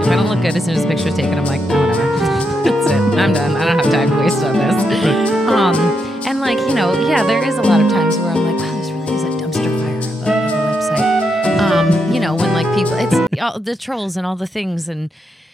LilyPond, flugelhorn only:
\new Staff \with { instrumentName = "Flugelhorn" } { \time 4/4 \key b \phrygian \tempo 4 = 126 a'8 r2. a'8 | ais'8 g'8 gis'8 ais'8 b'8 ees'8 gis'8 b'8 | a'8 aes'8 g'8 fis'8 e'8 g'8 a'8 g'8 | aes'8 r4 c''8 bes'4 des''8 c''8~ |
c''8 bes'8 r2. | r4. e''8 dis''4 fis''8 e''8~ | e''8 d''8 r4 g'8 aes'8 a'8 b'8 | }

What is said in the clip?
If I don't look Mhm. good as soon as the picture's taken, I'm like, oh, whatever. That's it. I'm done. I don't have time to waste on this. Right. Um, and like, you know, yeah, there is a lot of times where I'm like, wow, this really is a dumpster fire of a of a website. Um, you know, when like people it's all the trolls and all the things and